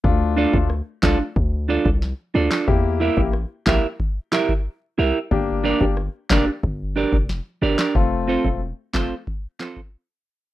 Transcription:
<<
  \new Staff \with { instrumentName = "Clean electric guitar" } { \time 4/4 \key d \minor \tempo 4 = 91 r8 <d' f' a' d''>16 r8. <d' f' a' d''>16 r8. <d' f' a' d''>16 r8. <d' f' a' d''>16 <d' f' a' d''>16 | r8 <e' g' bes' e''>16 r8. <e' g' bes' e''>16 r8. <e' g' bes' e''>16 r8. <e' g' bes' e''>16 r16 | r8 <d' g' bes' d''>16 r8. <d' g' bes' d''>16 r8. <d' g' bes' d''>16 r8. <d' g' bes' d''>16 <d' g' bes' d''>16 | r8 <c' f' a' c''>16 r8. <c' f' a' c''>16 r8. <c' f' a' c''>16 r4 r16 | }
  \new Staff \with { instrumentName = "Grand piano" } { \time 4/4 \key d \minor <a d' f'>8. <a d' f'>16 r8 <a d' f'>16 r2 r16 | <bes e' g'>8. <bes e' g'>16 r8 <bes e' g'>16 r2 r16 | <bes d' g'>8. <bes d' g'>16 r8 <bes d' g'>16 r2 r16 | <a c' f'>8. <a c' f'>16 r8 <a c' f'>16 r2 r16 | }
  \new Staff \with { instrumentName = "808-style bass" } { \clef bass \time 4/4 \key d \minor d,8. d,8 r16 c,16 r16 d,8. c,8 r16 d,16 r16 | e,8. a,,8 r16 bes,,16 r4. r16 c,16 r16 | g,,8. g,,8 r16 f,,16 r16 g,,8. f,,8 r16 g,,16 r16 | f,,8. e,,8 r16 f,,16 r2 r16 | }
  \new DrumStaff \with { instrumentName = "Drums" } \drummode { \time 4/4 bd8. bd16 ss8 <hc bd sn>8 bd8. bd16 sn8. <hc sn>16 | bd8. bd16 ss8 <hc bd sn>8 bd8 <hc sn>16 bd16 r4 | bd8. bd16 ss8 <hc bd sn>8 bd8. bd16 sn8. <hc sn>16 | bd8. bd16 r8 <hc bd sn>8 bd8 <hc sn>16 bd16 r4 | }
>>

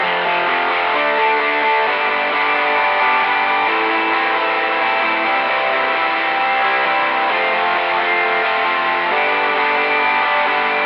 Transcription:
\new Staff \with { instrumentName = "Distorted electric guitar" } { \time 4/4 \key g \major \tempo 4 = 133 <f, c f>8 <f, c f>8 <f, c f>8 <f, c f>8 <d a d'>8 <d a d'>8 <d a d'>8 <d a d'>8 | <g, d g b d'>8 <g b d'>8 <d g b d'>8 <g b d'>4 <g b d'>8 <g, d g b d'>4 | <a, e a c' e'>8 <a c' e'>8 <e a c' e'>8 <a c' e'>4 <a c' e'>8 <a, e a c' e'>8 <c e g c' e'>8 | <c e g c' e'>8 <g c' e'>8 <e g c' e'>8 <g c' e'>4 <g c' e'>8 <c e g c' e'>4 |
<f a c' f'>8 <a c' f'>8 <f a c' f'>8 <a c' f'>4 <a c' f'>8 <f a c' f'>4 | <g, d g b d'>8 <g b d'>8 <d g b d'>8 <g b d'>4 <g b d'>8 <g, d g b d'>4 | }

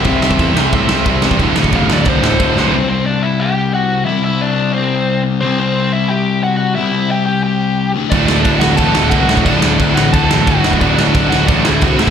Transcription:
<<
  \new Staff \with { instrumentName = "Lead electric guitar" } { \time 4/4 \key c \lydian \tempo 4 = 178 e''8 e''4. e''4 r4 | r4 f''8 d''8 c''4. c''8 | <c' c''>8 <c' c''>8 <d' d''>8 <e' e''>8 <g' g''>4 <fis' fis''>4 | <e' e''>8 <e' e''>8 <d' d''>4 <c' c''>4. r8 |
<c' c''>8 <c' c''>4 <e' e''>8 <g' g''>4 <fis' fis''>8 <fis' fis''>8 | <e' e''>4 <g' g''>8 <g' g''>8 <g' g''>4. r8 | <d' d''>8 <d' d''>4 <fis' fis''>8 <a' a''>4 <fis' fis''>4 | <d' d''>8 <d' d''>4 <fis' fis''>8 <a' a''>4 <fis' fis''>4 |
<d' d''>8 <d' d''>4 <fis' fis''>8 <d' d''>8 <e' e''>8 <fis' fis''>8 <e' e''>8 | }
  \new Staff \with { instrumentName = "Overdriven electric guitar" } { \clef bass \time 4/4 \key c \lydian <c g c'>8 <c g c'>8 <c g c'>8 <c g c'>8 <c g c'>8 <c g c'>8 <c g c'>8 <c g c'>8 | <d, a, d>8 <d, a, d>8 <d, a, d>8 <d, a, d>8 <d, a, d>8 <d, a, d>8 <d, a, d>8 <d, a, d>8 | r1 | r1 |
r1 | r1 | <d, a, d a fis'>2 <d, a, d a fis'>2 | <d, a, d a fis'>2 <d, a, d a fis'>2 |
<d, a, d a fis'>2 <d, a, d a fis'>2 | }
  \new Staff \with { instrumentName = "Distorted electric guitar" } { \clef bass \time 4/4 \key c \lydian <c g c'>8 <c g c'>8 <c g c'>8 <c g c'>8 <c g c'>8 <c g c'>8 <c g c'>8 <c g c'>8 | <d, a, d>8 <d, a, d>8 <d, a, d>8 <d, a, d>8 <d, a, d>8 <d, a, d>8 <d, a, d>8 <d, a, d>8 | <c g c'>1 | <c g c'>1 |
<c g c'>1 | <c g c'>2.~ <c g c'>8 <d, a, d>8~ | <d, a, d>2.~ <d, a, d>8 <d, a, d>8~ | <d, a, d>2.~ <d, a, d>8 <d, a, d>8~ |
<d, a, d>2.~ <d, a, d>8 <d, a, d>8 | }
  \new Staff \with { instrumentName = "Distorted electric guitar" } { \clef bass \time 4/4 \key c \lydian <c g c'>8 <c g c'>8 <c g c'>8 <c g c'>8 <c g c'>8 <c g c'>8 <c g c'>8 <c g c'>8 | <d, a, d>8 <d, a, d>8 <d, a, d>8 <d, a, d>8 <d, a, d>8 <d, a, d>8 <d, a, d>8 <d, a, d>8 | r1 | r1 |
r1 | r1 | <d, a, d>4 <d, a, d>8 <d, a, d>8 <d, a, d>4 <d, a, d>8 <d, a, d>8 | <d, a, d>4 <d, a, d>8 <d, a, d>8 <d, a, d>4 <d, a, d>8 <d, a, d>8 |
<d, a, d>4 <d, a, d>8 <d, a, d>8 <d, a, d>4 <d, a, d>8 <d, a, d>8 | }
  \new Staff \with { instrumentName = "Picked electric bass" } { \clef bass \time 4/4 \key c \lydian c,8 c,8 e,8 c,8 a,8 c,8 c,8 e,8 | d,,8 d,,8 fis,,8 d,,8 c,8 d,,8 d,,8 b,,8 | r1 | r1 |
r1 | r1 | d,,8 d,,8 d,,8 d,,8 a,,8 d,,8 c,8 d,,8 | d,,8 d,,8 d,8 a,,8 d,,8 a,,8 g,,8 d,,8 |
d,,8 d,,8 d,,8 d,,8 a,,8 d,,8 c,8 d,,8 | }
  \new DrumStaff \with { instrumentName = "Drums" } \drummode { \time 4/4 <bd cymr>8 sn16 bd16 <bd cymr>8 sn8 <bd cymr>8 sn8 <bd cymr>8 sn16 bd16 | <bd cymr>8 sn16 bd16 <bd cymr>8 sn8 <bd cymr>8 sn8 <bd cymr>8 sn8 | r4 r4 r4 r4 | r4 r4 r4 r4 |
r4 r4 r4 r4 | r4 r4 r4 r4 | <cymc bd>8 sn8 <cymc bd>8 sn8 <cymc bd>8 sn8 <cymc bd>8 sn16 bd16 | <cymc bd>8 sn8 <cymc bd>8 sn8 <cymc bd>8 sn8 <cymc bd>8 sn16 bd16 |
<cymc bd>8 sn8 <cymc bd>8 sn8 <cymc bd>8 sn8 <cymc bd>8 sn8 | }
>>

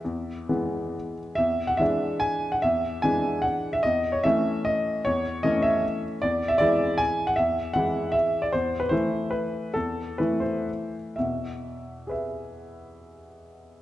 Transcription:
<<
  \new Staff \with { instrumentName = "Grand piano" } { \time 3/4 \key e \major \tempo 4 = 145 << { <b' e''>2~ <b' e''>8 r8 | e''8. fis''16 e''4 gis''8. fis''16 | e''4 gis''4 fis''8. e''16 | dis''8. cis''16 e''4 dis''4 |
cis''4 dis''8 e''4 r8 | d''8. e''16 d''4 gis''8. fis''16 | e''4 fis''4 e''8. d''16 | c''8. b'16 c''4 b'4 |
a'4 b'8 c''4 r8 | e''2.~ | e''2. | } \\ { r2. | r2. | r2. | r2. |
r2. | r2. | r2. | r2. |
r2. | r2 <gis' b' e''>4~ | <gis' b' e''>2. | } >> }
  \new Staff \with { instrumentName = "Grand piano" } { \clef bass \time 3/4 \key e \major e,4 <e gis b>2 | e,4 <e gis d'>2 | e,4 <e gis d'>2 | e,4 <e a cis'>2 |
e,4 <e a cis'>2 | e,4 <e gis e'>2 | e,4 <e gis e'>2 | e,4 <e a e'>2 |
e,4 <e a e'>2 | <e, b,>2.~ | <e, b,>2. | }
>>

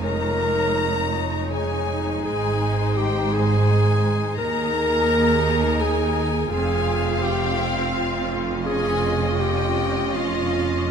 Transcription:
<<
  \new Staff \with { instrumentName = "Violin section" } { \time 3/4 \key des \lydian \tempo 4 = 84 bes''2 aes''4 | aes''4 g''8 aes''4. | bes''2 aes''4 | aes''4 g''4 f''8 r8 |
aes''4 g''4 f''4 | }
  \new Staff \with { instrumentName = "Violin section" } { \time 3/4 \key des \lydian des''2. | c''2. | bes'2. | f''2. |
ees''2. | }
  \new Staff \with { instrumentName = "Clarinet" } { \time 3/4 \key des \lydian bes'4. r8 aes'4 | aes'4 g'8 aes'4. | bes'2 aes'4 | aes'4 g'8 r8 f'8 r8 |
aes'4 g'4 f'4 | }
  \new Staff \with { instrumentName = "Viola section" } { \time 3/4 \key des \lydian << { aes2.~ | aes2. | aes'2. | f'2.~ |
f'2. | } \\ { ees'2.~ | ees'2. | ees'2. | c'2. |
des'2. | } >> }
  \new Staff \with { instrumentName = "Cello section" } { \clef bass \time 3/4 \key des \lydian f,2. | aes,2. | ees,2. | f,2.~ |
f,2. | }
  \new Staff \with { instrumentName = "Double bass section" } { \clef bass \time 3/4 \key des \lydian f,,2. | aes,,2. | ees,2. | f,,2.~ |
f,,2. | }
>>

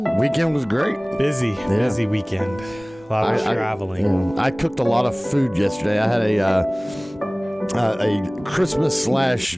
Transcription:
<<
  \new Staff \with { instrumentName = "Grand piano" } { \time 3/4 \key g \lydian \tempo 4 = 76 e''4 d''4 b'4 | b'4 a'4 b'4 | cis''8 b'4. e''4 | d''8 b'4 r8 a'4 | }
  \new Staff \with { instrumentName = "Grand piano" } { \clef bass \time 3/4 \key g \lydian e,4 g4 <b d'>4 | a,4 g4 <a cis'>4 | g,8 d8 <b d'>8 fis8 <b d'>8 d8 | g,8 fis8 <b d'>8 d8 <b d'>8 fis8 | }
>>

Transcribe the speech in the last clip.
weekend was great. Busy, busy weekend. A lot of traveling. I, you know, I cooked a lot of food yesterday. I had a uh, uh, a Christmas slash